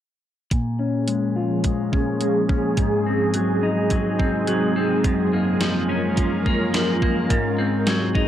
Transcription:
0.51 A#2 F3 A#3 C#4 G#4, kick, closed hi-hat
0.79 C#4
1.08 G#3, closed hi-hat
1.36 F4
1.64 G#3, kick, closed hi-hat
1.92 C#4, kick
2.21 G#3, closed hi-hat
2.49 C#4, kick
2.77 G#2 G#3 C4 D#4, kick, closed hi-hat
3.06 C4
3.34 F#3, closed hi-hat
3.63 D#4
3.90 F#3, kick, closed hi-hat
4.19 C4, kick
4.47 F#3, closed hi-hat
4.76 C4
5.04 F#2 C#4 F4 A#4, kick, closed hi-hat
5.33 A#3
5.61 F3, snare, closed hi-hat
5.89 C#4
6.17 F3, kick, closed hi-hat
6.46 A#3, kick
6.74 F3, snare, closed hi-hat
7.02 A#3, kick
7.30 G#2 F#3 C4 D#4 G#4, kick, closed hi-hat
7.58 C4
7.87 F#3, snare, closed hi-hat
8.15 D#4, kick

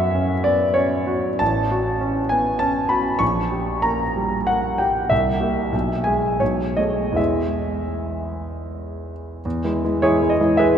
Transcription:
Already playing: F#2 F#4 E5 F#5
0.15 C#4
0.44 B3 D5
0.74 C#4 C#5
1.07 F#4
1.39 A1 A5
1.71 F#4
2.01 C#4
2.29 B3 G#5
2.59 C#4 A5
2.89 F#4 B5
3.19 A#1 C#6
3.52 G4
3.82 A#3 A#5
4.16 G3
4.47 A#3 F#5
4.78 G4 G5
5.10 C2 E5
5.40 A#3 G4
5.72 B1
6.04 G#3 G#4 G#5
6.40 B1 C#5
6.77 A3 G#4 D#5
7.12 E2 E3 G#3
7.16 G#4 E5
9.45 E2
9.64 E3 G#3 E4
9.84 E3 G#3 E4
10.02 E3 G#3 E4 G#4 C#5
10.22 E3 G#3 E4
10.30 D#5
10.40 E3 G#3 E4
10.57 E3 G#3 E4 G#4 B4 E5

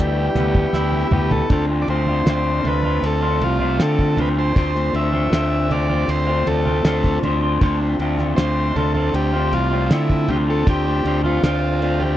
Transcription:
Already playing: D2 D3 E3 G3 B3 G4 E5 G5 B5
0.00 G4
0.35 D2 B3, closed hi-hat, high conga, low conga
0.54 kick, high conga
0.73 D2 E4, snare, high conga
0.92 high conga
1.11 D2 B3 G4, mid tom, low conga
1.30 A4, floor tom, low conga
1.49 D2 D3 A3 C4 F4 A4 D5 A5, kick, ride
1.68 A3 C4 F4
1.82 D5
1.88 D2 D3 A3 C4 F4 C5, ride
2.06 A3 C4 F4, high conga
2.26 D2 D3 A3 C4 F4, snare, ride
2.64 D2 D3 A3 C4 F4, ride, low conga
2.68 B4
2.83 A3 C4 F4, high conga
3.02 D2 A4, ride
3.22 A3 C4 F4
3.41 C2 F4, ride, high conga
3.59 A3 C4 F4, low conga
3.78 D3 A3 C4 F4 A4, snare, ride
3.99 kick
4.17 D2 D3 A3 C4 F4, ride, high conga, low conga
4.21 B4
4.37 A3 C4 F4 C5
4.56 D2 D3 A3 C4 F4 C5, kick, ride
4.74 A3 C4 F4, snare
4.93 D2 D3 A3 C4 F4 E5, ride
5.12 A3 C4 F4, high conga
5.31 D2 D3 A3 C4 F4, snare, ride
5.70 D3 A3 C4 F4 D5, ride, low conga
5.89 A3 C4 F4, high conga
6.08 D2 C5, ride
6.27 A3 C4 F4
6.46 D2 A4, ride, high conga
6.65 A3 C4 F4, low conga
6.84 D2 D3 A3 C4 F4, snare, ride
7.04 kick
7.22 D2 D3 A3 C4 F4, ride, high conga, low conga
7.42 A3 C4 F4
7.61 D2 D3 A3 C4 F4, kick, ride
7.81 A3 C4 F4
7.99 D2 D3 A3 C4 F4, ride
8.18 A3 C4 F4, snare, high conga
8.36 D2 D3 A3 C4 F4 C5, snare, ride
8.75 D2 D3 A3 C4 F4 A4, ride, low conga
8.94 A3 C4 F4 A4, high conga
9.14 D2 G4, ride
9.33 A3 C4 F4
9.52 C2 F4, ride, high conga
9.71 A3 C4 F4
9.86 F4
9.90 D3 A3 C4 E4 F4, snare, ride
10.10 kick
10.28 D2 D3 A3 C4 F4 G4, ride, high conga, low conga
10.47 A3 C4 F4 A4
10.66 D2 D3 A3 C4 F4 G4, kick, ride
10.86 A3 C4 F4
11.05 D2 D3 A3 C4 F4, ride
11.24 A3 C4 F4, high conga
11.43 D2 D3 A3 C4 F4, snare, ride
11.81 D3 A3 C4 F4, ride
12.00 A3 C4 F4 G4, high conga

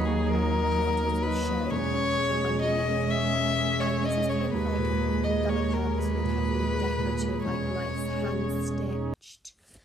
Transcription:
Already playing: D#2 F#3 A#3 D#4 F#4 D#5
0.05 A#3 G#4
0.28 A#4
0.54 D#4
0.77 A#3
1.01 F#4
1.22 D#4 B4
1.49 A#3
1.69 E1 E2 G#3 C#4 G#4 C#5
1.94 C#4
2.18 G#3
2.43 G#4
2.62 C#4 D#5
2.89 G#3
3.10 E5
3.36 C#4
3.60 G#3
3.80 C#5
3.85 G#4
4.05 D#5
4.10 C#4
4.29 G#3 C#5
4.51 D#2 A#3 B4 A#5
4.78 A#2
5.04 G#3
5.24 G#4 D#5
5.49 A#3 C#5
5.74 G#3 A#4
5.99 B4
6.24 A#2
6.48 G#3
6.72 G#4
6.97 A#2
7.20 G#3
7.44 E1 E2 G#3 C#4 G#4 C#5
7.71 C#4
7.97 G#3
8.22 G#4
8.46 C#4
8.70 G#3
8.94 C#4 D#4

